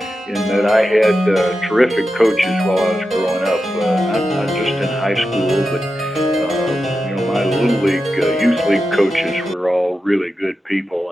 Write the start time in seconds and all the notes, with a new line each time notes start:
Already playing: F#4
0.01 C4
0.35 G#3 G#4
0.68 C5
1.03 F#3 D#5
1.36 F3 G#4
1.90 A#4
2.07 C5
2.25 C#5
2.42 F#3 F#5
2.60 D#5
2.77 G#3 C#5
3.11 A#3 C5
3.28 C#5
3.45 C4 D#5
3.63 G#3
3.81 F#3
3.97 F3
4.14 D#3 F5
4.30 C#3
4.48 F3 C5
4.65 C#3
4.82 C3
5.16 A#2
5.32 C3
5.49 C#3 C#5
5.66 D#5
5.82 F5
5.99 D#5
6.15 D#3 C#5
6.34 C5
6.50 F3 C#5
6.67 C#3
6.84 C3
7.18 A#2
7.35 C3
7.52 C#3 A#4
7.69 C5
7.87 C#5
8.05 A#4
8.22 D#3 C5
8.39 C#5
8.57 E3 C5
8.75 F3
8.92 G3
9.11 E3
9.27 F3
9.46 G3